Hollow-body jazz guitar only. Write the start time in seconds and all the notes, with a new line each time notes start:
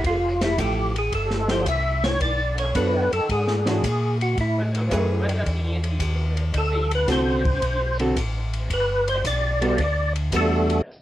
0.58 F3 A3 E4 G4
1.49 F3 A3 E4 G4
2.75 B3 D4 A4 C#5
3.66 E3 G#3 D4 F#4
4.92 A3 C#4 G#4 B4
7.08 D3 C4 F#4 A4
8.00 D3 C4 F#4 A4
9.61 G3 B3 F#4 A4
10.33 G3 B3 F#4 A4